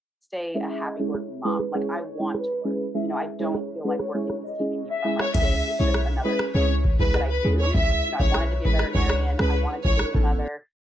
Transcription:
0.54 0.96 G#3 medium
0.54 0.96 C#4 medium
0.54 0.96 E4 medium
0.54 0.96 G#4 loud
0.54 0.68 E5 medium
0.84 0.98 D#5 medium
0.99 1.20 G#3 medium
0.99 1.20 C#4 medium
0.99 1.20 E4 medium
0.99 1.20 G#4 medium
0.99 1.13 C#5 medium
1.14 cross-stick medium
1.44 1.65 G#3 medium
1.44 1.65 C#4 medium
1.44 1.65 E4 medium
1.44 1.65 G#4 medium
1.44 1.58 B4 medium
1.59 cross-stick medium
1.74 1.95 G#3 medium
1.74 1.95 C#4 medium
1.74 1.95 E4 medium
1.74 1.95 G#4 loud
1.74 2.17 C#5 loud
2.19 2.40 G#3 medium
2.19 2.40 C#4 medium
2.19 2.40 E4 medium
2.19 2.40 G#4 medium
2.34 2.77 B4 medium
2.34 cross-stick medium
2.64 2.85 G#3 medium
2.64 2.85 C#4 medium
2.64 2.85 E4 medium
2.64 2.85 G#4 medium
2.94 3.36 G#3 medium
2.94 3.36 C#4 medium
2.94 3.36 E4 medium
2.94 3.36 G#4 loud
2.94 3.08 E5 loud
3.39 3.60 G#3 medium
3.39 3.60 C#4 medium
3.39 3.60 E4 medium
3.39 3.60 G#4 medium
3.39 3.53 C#5 medium
3.54 cross-stick medium
3.84 4.05 G#3 medium
3.84 4.05 C#4 medium
3.84 4.05 E4 medium
3.84 4.05 G#4 medium
3.84 3.98 B4 medium
3.99 4.13 C#5 medium
3.99 cross-stick medium
4.14 4.35 G#3 medium
4.14 4.35 C#4 medium
4.14 4.35 E4 medium
4.14 4.35 G#4 loud
4.14 4.28 C#5 medium
4.30 cross-stick medium
4.45 4.58 D#5 medium
4.59 4.80 G#3 medium
4.59 4.80 C#4 medium
4.59 4.80 E4 medium
4.59 4.80 G#4 medium
4.90 5.03 E5 medium
5.04 5.25 G#3 medium
5.04 5.25 C#4 medium
5.04 5.25 E4 medium
5.04 5.25 G#4 medium
5.19 5.33 C#5 medium
5.19 cross-stick medium
5.34 5.61 C#2 loud
5.34 5.76 G#3 medium
5.34 5.76 C#4 medium
5.34 5.76 E4 medium
5.34 5.76 G#4 loud
5.34 5.61 E5 loud
5.34 kick loud
5.34 crash medium
5.79 6.20 B1 medium
5.79 6.00 G#3 medium
5.79 6.00 C#4 medium
5.79 6.00 E4 medium
5.79 6.00 G#4 medium
5.79 5.93 C#5 medium
5.94 cross-stick medium
6.24 6.45 G#3 medium
6.24 6.45 C#4 medium
6.24 6.45 E4 medium
6.24 6.45 G#4 medium
6.24 6.38 B4 medium
6.39 cross-stick medium
6.54 6.95 C#2 loud
6.54 6.75 G#3 medium
6.54 6.75 C#4 medium
6.54 6.75 E4 medium
6.54 6.75 G#4 loud
6.54 6.68 C#5 medium
6.84 kick medium
6.99 7.39 C#2 medium
6.99 7.20 G#3 medium
6.99 7.20 C#4 medium
6.99 7.20 E4 medium
6.99 7.20 G#4 medium
6.99 7.13 B4 medium
6.99 kick medium
7.14 cross-stick medium
7.30 7.43 B4 medium
7.44 7.71 D#2 medium
7.44 7.65 G#3 medium
7.44 7.65 C#4 medium
7.44 7.65 E4 medium
7.44 7.65 G#4 medium
7.60 7.73 C#5 medium
7.74 8.01 C#2 loud
7.74 8.16 G#3 medium
7.74 8.16 C#4 medium
7.74 8.16 E4 medium
7.74 8.16 G#4 loud
7.74 8.01 E5 loud
7.74 kick loud
8.19 8.59 B1 loud
8.19 8.40 G#3 medium
8.19 8.40 C#4 medium
8.19 8.40 E4 medium
8.19 8.40 G#4 medium
8.19 8.33 C#5 medium
8.19 kick medium
8.34 cross-stick medium
8.64 8.85 G#3 medium
8.64 8.85 C#4 medium
8.64 8.85 E4 medium
8.64 8.85 G#4 medium
8.64 8.78 B4 medium
8.64 kick loud
8.79 cross-stick medium
8.94 9.35 C#2 loud
8.94 9.15 G#3 medium
8.94 9.15 C#4 medium
8.94 9.15 E4 medium
8.94 9.15 G#4 loud
8.94 9.08 C#5 medium
8.94 kick medium
9.10 cross-stick loud
9.39 9.66 C#2 medium
9.39 9.60 G#3 medium
9.39 9.60 C#4 medium
9.39 9.60 E4 medium
9.39 9.60 G#4 medium
9.39 9.53 B4 medium
9.39 cross-stick medium
9.84 9.98 B1 medium
9.84 10.05 G#3 medium
9.84 10.05 C#4 medium
9.84 10.05 E4 medium
9.84 10.05 G#4 medium
9.84 9.98 C#5 medium
9.84 kick medium
9.99 cross-stick medium
10.14 10.41 A1 loud
10.14 10.48 B3 medium
10.14 10.48 C#4 medium
10.14 10.48 E4 medium
10.14 10.48 A4 loud
10.14 kick loud

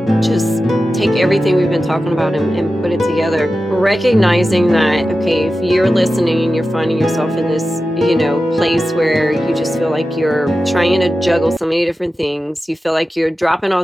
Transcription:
0.06 1.20 A2 medium
0.06 1.22 E3 soft
0.06 1.20 C4 soft
0.06 1.21 E4 soft
0.06 0.65 G4 medium
0.64 1.04 B2 medium
0.69 1.06 B4 medium
1.04 1.22 C3 medium
1.04 1.81 A4 medium
1.23 2.36 D3 medium
1.23 1.80 F#3 soft
1.23 1.62 B3 soft
1.23 1.63 E4 soft
1.63 2.36 B3 soft
1.63 2.36 E4 soft
1.80 2.19 E3 medium
2.19 2.37 F#3 medium
2.37 4.11 G2 medium
2.37 3.52 G3 soft
2.37 4.68 A3 soft
2.37 4.68 D4 soft
2.37 2.99 F#4 soft
3.00 3.37 B4 medium
3.38 4.12 A4 medium
3.53 4.67 G3 medium
4.11 4.50 A2 medium
4.50 4.68 G2 medium
4.68 5.84 F#2 medium
4.68 5.84 F#3 soft
4.68 5.84 A3 soft
4.68 5.83 E4 soft
4.68 5.28 A4 soft
5.31 5.69 B4 medium
5.70 6.44 C5 medium
5.84 7.00 B2 medium
5.84 6.98 F#3 soft
5.84 6.23 A3 soft
5.84 6.25 D#4 soft
6.25 6.82 A3 soft
6.25 6.99 D#4 soft
6.83 7.01 A3 soft
7.00 8.73 E3 medium
7.00 8.15 B3 soft
7.00 7.40 D#4 soft
7.00 8.00 G#4 medium
7.41 9.14 D#4 soft
8.01 8.18 A#4 medium
8.16 9.30 B3 medium
8.16 8.57 B4 medium
8.58 8.75 G#4 loud
8.74 9.14 E3 medium
8.78 9.16 F#4 loud
9.14 9.32 D#3 medium
9.14 9.33 D#4 medium
9.32 10.46 C#3 medium
9.32 10.47 E3 medium
9.32 9.73 B3 soft
9.32 11.08 E4 medium
9.74 10.29 B3 soft
10.31 10.46 B3 medium
10.47 11.57 F#2 medium
10.47 11.57 F#3 medium
10.47 10.86 A#3 medium
10.88 11.44 A#3 soft
11.45 11.57 A#3 medium

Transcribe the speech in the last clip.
just take everything we've been talking about and, and put it together recognizing that okay if you're listening and you're finding yourself in this you know place where you just feel like you're trying to juggle so many different things you feel like you're dropping all